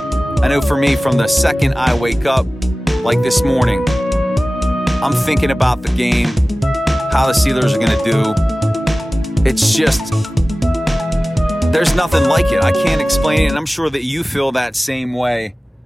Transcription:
Already playing: string machine C#3 C#4 E4 G#4, analog synth lead D#5
0.12 analog synth bass B1, closed hi-hat
0.37 analog synth bass C#2, string machine F#4, analog synth lead C#5, kick, closed hi-hat
0.49 analog synth lead E5
0.62 analog synth bass C#2, analog synth lead C#5, closed hi-hat
0.87 analog synth bass C#2, snare, closed hi-hat
1.12 analog synth bass C#3, closed hi-hat
1.37 analog synth bass C#2, closed hi-hat
1.62 analog synth bass C#3, kick, closed hi-hat
1.87 analog synth bass C#2, snare, closed hi-hat
2.12 analog synth bass A1, closed hi-hat
2.37 analog synth bass B1, string machine F#3 B3 D#4, kick, closed hi-hat
2.62 analog synth bass B1, closed hi-hat
2.87 analog synth bass B1, analog synth lead A4, snare, closed hi-hat
3.12 analog synth bass B2, analog synth lead B4, closed hi-hat
3.37 analog synth bass B1, kick, closed hi-hat
3.62 analog synth bass B2, analog synth lead B4, kick, closed hi-hat
3.87 analog synth bass B1, analog synth lead C#5, snare, closed hi-hat
4.12 analog synth bass A1, closed hi-hat
4.37 analog synth bass B1, analog synth lead D#5, kick, closed hi-hat
4.62 analog synth bass B1, closed hi-hat
4.87 analog synth bass B1, snare, closed hi-hat
5.12 analog synth bass B2, closed hi-hat
5.37 analog synth bass B1, kick, closed hi-hat
5.62 analog synth bass B2, kick, closed hi-hat
5.87 analog synth bass B1, snare, closed hi-hat
6.12 analog synth bass B1, snare, closed hi-hat
6.25 snare
6.37 analog synth bass C#2, string machine C#3 C#4 E4 G#4, synth arpeggio sound E3, kick, closed hi-hat
6.49 synth arpeggio sound G#3, closed hi-hat
6.62 analog synth bass C#3, synth arpeggio sound C#4, analog synth lead E5, kick, closed hi-hat
6.75 synth arpeggio sound E4, closed hi-hat
6.87 analog synth bass C#2, synth arpeggio sound E5, snare, closed hi-hat
7.00 synth arpeggio sound G#5, closed hi-hat
7.12 analog synth bass C#2, closed hi-hat
7.24 closed hi-hat
7.37 analog synth bass C#2, synth arpeggio sound E3, analog synth lead D#5, kick, closed hi-hat
7.49 synth arpeggio sound G#3, closed hi-hat
7.62 analog synth bass C#3, synth arpeggio sound C#4, analog synth lead C#5, closed hi-hat
7.75 synth arpeggio sound E4, closed hi-hat
7.87 analog synth bass C#2, analog synth lead C#5, synth arpeggio sound E5, snare, closed hi-hat
7.99 synth arpeggio sound G#5, closed hi-hat
8.12 analog synth bass C#3, analog synth lead E5, synth arpeggio sound C#6, closed hi-hat
8.24 synth arpeggio sound E6, closed hi-hat
8.37 analog synth bass A1, synth arpeggio sound E3, string machine A3, kick, closed hi-hat
8.49 synth arpeggio sound A3, closed hi-hat
8.62 analog synth bass A2, synth arpeggio sound C#4, closed hi-hat
8.74 synth arpeggio sound E4, closed hi-hat
8.87 analog synth bass A1, synth arpeggio sound E5, snare, closed hi-hat
8.99 synth arpeggio sound A5, closed hi-hat
9.12 analog synth bass A1, closed hi-hat
9.24 closed hi-hat
9.37 analog synth bass A1, synth arpeggio sound E3, kick, closed hi-hat
9.49 synth arpeggio sound A3, closed hi-hat
9.62 analog synth bass A2, synth arpeggio sound C#4, closed hi-hat
9.75 synth arpeggio sound E4, closed hi-hat
9.87 analog synth bass A1, synth arpeggio sound E5, snare, closed hi-hat
9.99 synth arpeggio sound A5, closed hi-hat
10.12 analog synth bass A2, synth arpeggio sound C#6, open hi-hat
10.24 synth arpeggio sound E6, closed hi-hat
10.37 analog synth bass E1, synth arpeggio sound E3, string machine E3 G#4 B4, kick, closed hi-hat
10.49 synth arpeggio sound G#3, closed hi-hat
10.62 analog synth bass E2, synth arpeggio sound B3, analog synth lead E5, kick, closed hi-hat
10.74 synth arpeggio sound E4, closed hi-hat
10.87 analog synth bass E1, synth arpeggio sound E5, snare, closed hi-hat
11.00 synth arpeggio sound G#5, closed hi-hat
11.12 analog synth bass E1, closed hi-hat
11.24 closed hi-hat
11.37 analog synth bass E1, synth arpeggio sound E3, analog synth lead D#5, kick, closed hi-hat
11.49 synth arpeggio sound G#3, closed hi-hat
11.62 analog synth bass E2, synth arpeggio sound B3, closed hi-hat
11.75 synth arpeggio sound E4, closed hi-hat
11.87 analog synth bass E1, synth arpeggio sound E5, snare, clap, closed hi-hat
11.99 synth arpeggio sound G#5, closed hi-hat
12.12 analog synth bass E2, analog synth lead C#5, synth arpeggio sound B5, open hi-hat
12.25 synth arpeggio sound E6, closed hi-hat
12.37 analog synth bass F#1, synth arpeggio sound F#3, string machine A3 C#4 F#4, kick, closed hi-hat
12.49 synth arpeggio sound A3, closed hi-hat
12.62 analog synth bass F#2, synth arpeggio sound C#4, closed hi-hat
12.75 synth arpeggio sound F#4, closed hi-hat
12.87 analog synth bass F#1, synth arpeggio sound F#5, snare, closed hi-hat
13.00 synth arpeggio sound A5, closed hi-hat
13.12 analog synth bass F#1, open hi-hat
13.24 closed hi-hat
13.37 analog synth bass F#1, synth arpeggio sound F#3, kick, closed hi-hat
13.49 synth arpeggio sound A3, closed hi-hat

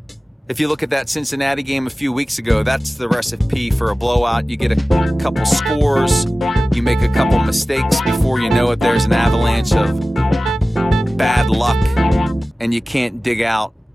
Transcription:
0.09 closed hi-hat
0.69 closed hi-hat
1.29 closed hi-hat
1.90 closed hi-hat
2.50 double bass D2, kick, closed hi-hat
2.65 closed hi-hat
2.80 closed hi-hat
2.95 closed hi-hat
3.11 snare
3.26 double bass A1, closed hi-hat
3.40 double bass A1, kick, closed hi-hat
3.56 closed hi-hat
3.71 double bass C2, kick, closed hi-hat
3.87 snare, closed hi-hat
4.01 closed hi-hat
4.16 kick, closed hi-hat
4.30 double bass D2
4.60 double bass C#2
4.77 snare
4.90 double bass D2, reed electric piano F3 A3 C4 E4, clean electric guitar C4 F4 A4, kick, closed hi-hat
5.06 muted clean electric guitar stroke, closed hi-hat
5.21 muted clean electric guitar stroke, closed hi-hat
5.35 double bass C2, clean electric guitar C4 F4 A4, closed hi-hat
5.51 clean electric guitar C4 F4 B4, snare
5.65 double bass A1, tenor saxophone A4, closed hi-hat
5.81 double bass A1, muted clean electric guitar stroke, kick, open hi-hat
5.95 reed electric piano F3 A3 C4 F4, clean electric guitar C4 F4 A4, closed hi-hat
6.11 double bass A1, tenor saxophone A4, muted clean electric guitar stroke, kick, closed hi-hat
6.26 muted clean electric guitar stroke, closed hi-hat
6.41 clean electric guitar C4 F4 A4, closed hi-hat
6.55 double bass C2, tenor saxophone A4, muted clean electric guitar stroke, kick, closed hi-hat
6.71 muted clean electric guitar stroke, snare
6.86 double bass C2, tenor saxophone A4, muted clean electric guitar stroke, closed hi-hat
7.01 double bass C2, kick, closed hi-hat
7.15 double bass C#2, reed electric piano F3 A3 C4 E4, clean electric guitar C4 F4 A4, closed hi-hat
7.31 double bass D2, clean electric guitar C4 F4 A4, kick, closed hi-hat
7.46 muted clean electric guitar stroke, closed hi-hat
7.61 muted clean electric guitar stroke, closed hi-hat
7.76 double bass C2, clean electric guitar C4 F4 A4, closed hi-hat
7.91 clean electric guitar C4 F4 B4, snare
8.05 double bass A1, reed electric piano F3 A3 C4 E4, tenor saxophone A4, closed hi-hat
8.21 double bass A1, muted clean electric guitar stroke, kick, open hi-hat
8.36 clean electric guitar C4 F4 B4, closed hi-hat
8.50 double bass A1, reed electric piano F3 A3 C4 F4, tenor saxophone A4, muted clean electric guitar stroke, closed hi-hat
8.66 muted clean electric guitar stroke, snare, closed hi-hat
8.81 reed electric piano F3 A3 C4 D4, clean electric guitar C4 F4 A4, closed hi-hat
8.95 double bass C2, tenor saxophone A4, muted clean electric guitar stroke, closed hi-hat
9.11 reed electric piano F3 A3 C4 E4, clean electric guitar C4 F4 B4, snare
9.26 double bass C2, tenor saxophone A4, muted clean electric guitar stroke, kick, closed hi-hat
9.41 double bass C2, clean electric guitar C4 F4 A4, closed hi-hat
9.56 double bass C#2, muted clean electric guitar stroke, closed hi-hat
9.71 double bass D2, reed electric piano F3 A3 C4 E4, clean electric guitar C4 F4 A4, kick, closed hi-hat
9.86 muted clean electric guitar stroke, closed hi-hat
10.01 muted clean electric guitar stroke, closed hi-hat
10.16 double bass C2, clean electric guitar C4 F4 A4, closed hi-hat
10.31 clean electric guitar C4 F4 B4, snare
10.46 double bass A1, tenor saxophone A4, closed hi-hat
10.61 double bass A1, muted clean electric guitar stroke, kick, open hi-hat
10.76 reed electric piano F3 A3 C4 G4, clean electric guitar C4 F4 A4, closed hi-hat
10.91 double bass A1, tenor saxophone A4, kick, closed hi-hat
11.06 muted clean electric guitar stroke, snare, closed hi-hat
11.21 clean electric guitar C4 F4 A4, closed hi-hat
11.36 double bass C2, tenor saxophone A4, muted clean electric guitar stroke, kick, closed hi-hat
11.52 muted clean electric guitar stroke, snare
11.66 double bass C2, tenor saxophone A4, muted clean electric guitar stroke, closed hi-hat
11.81 double bass C2, kick, closed hi-hat
11.96 double bass C#2, reed electric piano F3 A3 C4 E4, clean electric guitar C4 F4 A4, closed hi-hat
12.11 double bass D2, clean electric guitar C4 F4 A4, kick, closed hi-hat
12.26 muted clean electric guitar stroke, closed hi-hat
12.41 muted clean electric guitar stroke, closed hi-hat

